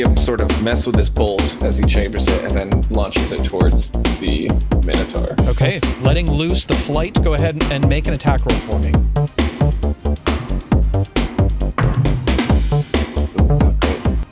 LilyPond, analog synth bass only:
\new Staff \with { instrumentName = "Analog synth bass" } { \clef bass \time 4/4 \key d \mixolydian \tempo 4 = 135 d,16 d,16 r16 d,16 d,16 r16 d,16 r16 d,16 r16 d,16 r16 d,16 r16 c,8~ | c,16 c,16 r16 c,16 c,16 r16 c,16 r16 c,16 r16 c,16 r16 c,16 r16 c,16 r16 | bes,,16 bes,,16 r16 bes,,16 bes,,16 r16 bes,,16 r16 bes,,16 r16 bes,,16 r16 bes,,16 r16 bes,,16 r16 | c,16 r16 c16 r16 c,16 r16 c16 r16 c,16 r16 c,16 r16 c,16 r16 fis,,16 r16 |
g,,16 r16 g,16 r16 g,,16 r16 g,16 r16 g,,16 r16 g,,16 r16 g,,16 r16 d,8~ | d,16 r16 d16 r16 d,16 r16 d16 r16 d,16 r16 d,16 r16 d,16 r16 fis,,16 r16 | g,,16 r16 g,16 r16 g,,16 r16 g,16 r16 g,,16 r16 g,,16 r16 g,,16 r16 c,16 r16 | d,16 r16 d16 r16 d,16 r16 d,16 r16 d,16 d16 d,16 r16 d,16 r16 c,16 r16 | }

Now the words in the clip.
him sort of mess with this bolt as he chambers it and then launches it towards the Minotaur. Okay, letting loose the flight. Go ahead and make an attack roll for me. Ooh, not great.